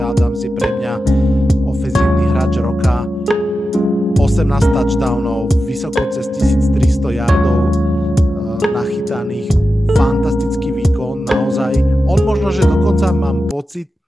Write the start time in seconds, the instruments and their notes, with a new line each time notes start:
Already playing: fingered electric bass A#1, tine electric piano G#3 C4 C#4 A#4
0.17 kick, closed hi-hat
0.60 tine electric piano C5, muted fingered electric bass stroke, closed hi-hat
0.64 cross-stick
1.06 fingered electric bass C#2, tine electric piano G#3 C4 C#4, closed hi-hat
1.50 kick, closed hi-hat
1.95 fingered electric bass D#2, tine electric piano F#3 G#3 C#4 F4 C#5, kick, closed hi-hat
2.41 closed hi-hat
2.84 kick, closed hi-hat
3.26 tine electric piano G#4, closed hi-hat
3.30 cross-stick
3.73 tine electric piano F#3 G#3 C#4 F4, closed hi-hat
4.16 fingered electric bass G#1, kick, closed hi-hat
4.61 fingered electric bass A#1, tine electric piano G#3 C4 C#4 A#4, kick, closed hi-hat
5.07 closed hi-hat
5.51 kick, closed hi-hat
5.93 tine electric piano C5, closed hi-hat
5.97 muted fingered electric bass stroke, cross-stick
6.40 fingered electric bass C#2, tine electric piano G#3 C4 C#4, closed hi-hat
6.83 kick, closed hi-hat
7.28 fingered electric bass D#2, tine electric piano F#3 G#3 C#4 F4 C#5, kick, closed hi-hat
7.73 closed hi-hat
8.17 kick, closed hi-hat
8.60 tine electric piano G#4, closed hi-hat
8.64 cross-stick
9.07 closed hi-hat
9.50 fingered electric bass G#1, kick, closed hi-hat
9.89 tine electric piano A4
9.96 fingered electric bass A#1, tine electric piano G#3 C4 C#4 A#4, kick, closed hi-hat
10.41 closed hi-hat
10.85 kick, closed hi-hat
11.27 tine electric piano G#3 C4 C5, closed hi-hat
11.31 tine electric piano C#4, muted fingered electric bass stroke, cross-stick
11.74 fingered electric bass C#2, closed hi-hat
12.17 tine electric piano G#4, kick, closed hi-hat
12.62 fingered electric bass D#2, tine electric piano F#3 G#3 C#4 F4 A#4, kick, closed hi-hat
13.07 closed hi-hat